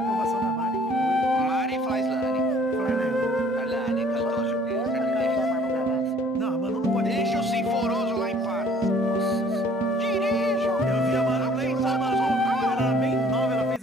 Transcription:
Already playing: handpan A#3, bansuri A5
0.25 handpan A#4
0.42 handpan A#3
0.58 bansuri A5 A#5
0.74 handpan G4
0.90 handpan C4, bansuri G5
1.23 handpan C5
1.39 handpan C4
1.72 handpan C5
1.90 handpan C4, bansuri E5
2.22 handpan C5
2.39 handpan C4
2.56 bansuri C5
2.73 handpan A4
2.88 handpan A#3
3.23 handpan A#4
3.39 handpan A#3
3.71 handpan A#4
3.87 handpan A#3, bansuri C#5
4.02 bansuri D5
4.20 handpan A#4
4.37 handpan A#3
4.70 handpan G4
4.86 handpan C4, bansuri E5
5.20 handpan C5
5.37 handpan C4
5.70 handpan C5
5.86 handpan C4
6.18 handpan C5
6.35 handpan C4
6.69 handpan A4
6.84 handpan G3 A#3, bansuri F5
7.18 handpan G4
7.34 handpan A#3
7.66 handpan A#4
7.83 handpan A#3, bansuri E5
8.17 handpan G4, bansuri D5
8.33 handpan A#3
8.52 bansuri E5
8.66 handpan A#4
8.82 handpan G3 A#3, bansuri E5
8.90 bansuri D5
9.15 handpan G4
9.32 handpan A#3
9.50 bansuri E5
9.55 bansuri D5
9.65 handpan A#4
9.81 handpan A#3
10.14 handpan G4
10.31 handpan A#3
10.64 handpan A#4
10.79 handpan C3 C4, bansuri E5
11.13 handpan G4
11.30 handpan C4
11.63 handpan C5
11.79 handpan C4, bansuri G5
12.12 handpan G4
12.29 handpan A#3
12.62 handpan A#4
12.79 handpan C3 C4, bansuri E5
13.13 handpan G4
13.29 handpan C4
13.61 handpan C5

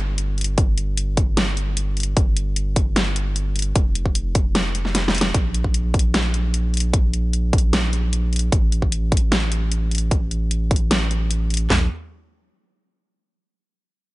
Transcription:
Already playing: sub bass G1
0.18 closed hi-hat
0.38 closed hi-hat
0.41 closed hi-hat
0.44 closed hi-hat
0.58 kick, closed hi-hat
0.78 closed hi-hat
0.97 closed hi-hat
1.17 kick, closed hi-hat
1.37 snare, closed hi-hat
1.57 closed hi-hat
1.77 closed hi-hat
1.97 closed hi-hat
2.00 closed hi-hat
2.03 closed hi-hat
2.17 sub bass G1, kick, closed hi-hat
2.37 closed hi-hat
2.56 closed hi-hat
2.76 kick, closed hi-hat
2.96 snare, closed hi-hat
3.16 closed hi-hat
3.36 closed hi-hat
3.56 closed hi-hat
3.59 closed hi-hat
3.62 closed hi-hat
3.76 sub bass F1, kick, closed hi-hat
3.95 closed hi-hat
4.06 kick
4.15 closed hi-hat
4.35 kick, closed hi-hat
4.55 snare, closed hi-hat
4.75 closed hi-hat
4.85 snare
4.95 snare, closed hi-hat
5.08 snare
5.15 closed hi-hat, open hi-hat
5.21 snare, closed hi-hat
5.34 sub bass A#1, kick, closed hi-hat
5.54 closed hi-hat
5.64 kick
5.74 closed hi-hat
5.94 kick, closed hi-hat
5.99 closed hi-hat
6.14 snare, closed hi-hat
6.34 closed hi-hat
6.54 closed hi-hat
6.74 closed hi-hat
6.77 closed hi-hat
6.80 closed hi-hat
6.94 kick, closed hi-hat
7.14 closed hi-hat
7.33 closed hi-hat
7.53 kick, closed hi-hat
7.58 closed hi-hat
7.73 snare, closed hi-hat
7.93 closed hi-hat
8.13 closed hi-hat
8.33 closed hi-hat
8.36 closed hi-hat
8.39 closed hi-hat
8.52 sub bass A1, kick, closed hi-hat
8.72 closed hi-hat
8.82 kick
8.92 closed hi-hat
9.12 kick, closed hi-hat
9.17 closed hi-hat
9.32 snare, closed hi-hat
9.52 closed hi-hat
9.72 closed hi-hat
9.91 closed hi-hat
9.95 closed hi-hat
9.98 closed hi-hat
10.11 kick, closed hi-hat
10.31 closed hi-hat
10.51 closed hi-hat
10.71 kick, closed hi-hat
10.76 closed hi-hat
10.91 snare, closed hi-hat
11.11 closed hi-hat
11.31 closed hi-hat
11.50 closed hi-hat
11.54 closed hi-hat
11.57 closed hi-hat
11.70 sub bass A#1, snare, clap, floor tom

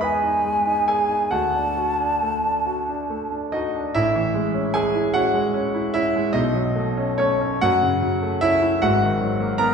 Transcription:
Already playing: grand piano E2 G#3 D#4 C#5 D#5 C#6 D#6
0.00 grand piano G#4 B4 B5
0.04 flute G#5
0.23 grand piano D#4
0.45 grand piano G#3
0.67 grand piano D#4
0.88 grand piano G#4 G#5
1.09 grand piano D#4
1.31 grand piano D2 F#4 F#5, flute A5
1.55 grand piano D4
1.77 grand piano F#4
2.00 grand piano D4
2.23 grand piano A3
2.44 grand piano D4
2.66 grand piano F#4
2.89 grand piano D4
3.10 grand piano A3
3.32 grand piano D4
3.52 grand piano D#4 F#4 D#5
3.75 grand piano D4
3.95 grand piano A1 A2 E4 E5
4.15 grand piano E3
4.34 grand piano G#3
4.54 grand piano C#4
4.74 grand piano G#3 G#4 G#5
4.95 grand piano E4
5.14 grand piano C#4 F#4 F#5
5.34 grand piano G#3
5.54 grand piano C#4
5.75 grand piano E4
5.94 grand piano C#4 E4 E5
6.16 grand piano G#3
6.33 grand piano B1 B2 D#4 D#5
6.54 grand piano F#3
6.75 grand piano A3
6.97 grand piano C#4
7.18 grand piano A3 C#4 C#5
7.41 grand piano C#4
7.61 grand piano F#2 F#4 F#5
7.82 grand piano C#3
8.02 grand piano F#3
8.22 grand piano A3
8.41 grand piano C#4 E4 E5
8.62 grand piano E4
8.82 grand piano G#1 G#2 F#4 F#5
9.03 grand piano D#3
9.21 grand piano F#3
9.40 grand piano A#3
9.58 grand piano B3 A#4 A#5

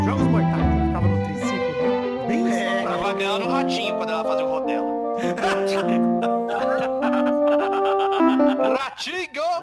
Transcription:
Already playing: double bass section G2, cello section D4
0.19 double bass section E2, viola section C4, cello section E4, violin section G4 C5, flute section B5
0.39 flute section G5
0.59 double bass section D2, viola section C4, violin section A4 D5, flute section F#5
0.79 flute section F#5
0.94 flute section A5
1.01 double bass section G2, cello section B4, flute section G5
1.42 viola section B3, violin section C5 D5
1.63 violin section B4
1.83 viola section B3, bassoon B3, violin section A4 D5
2.03 violin section G4
2.17 bassoon C4
2.24 bassoon A#3, clarinet A#3
2.65 cor anglais D5, flute section A#5
2.85 bassoon F3
3.04 bassoon G3, cor anglais D5, flute section A#5
3.44 bassoon F3, clarinet C4
3.78 bassoon A#3
3.83 bassoon A3, cor anglais D#5, flute section A5
4.24 bassoon C4, cor anglais D#5, flute section A5
4.64 bassoon A#3, clarinet D4
5.03 cor anglais D5, flute section F5
5.23 bassoon F3
5.43 bassoon G3, cor anglais D5, flute section F5
5.82 bassoon F3, clarinet A#3
6.22 bassoon A#3, cor anglais D5, flute section F5
6.61 bassoon C4, cor anglais D5, flute section F5
7.00 clarinet B3, bassoon D4
7.40 cor anglais D5, flute section G5
7.60 bassoon G4
7.80 cor anglais D5, flute section G5
8.20 clarinet C4, bassoon E4
8.39 bassoon D4
8.59 bassoon C4, cor anglais E5, flute section A5

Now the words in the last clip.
Jogos Mortais. Ela ficava no triciclo dela. Bem É. Tava dela no radinho quando ela fazia o rodela. Ratinho!